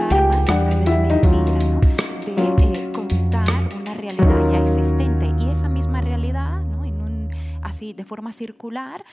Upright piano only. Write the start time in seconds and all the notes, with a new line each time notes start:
Already playing: F3 C4 D#4 G#4 A#4 G#5 A#5
0.12 G4 G5
0.48 G3 D4 F#5
0.87 E4 E5
1.10 D#4 D#5
1.23 F#3 C#4 F4
2.37 F#3 C#4 F4
4.19 F#3 C#4
4.24 D#4 F4
4.30 A#4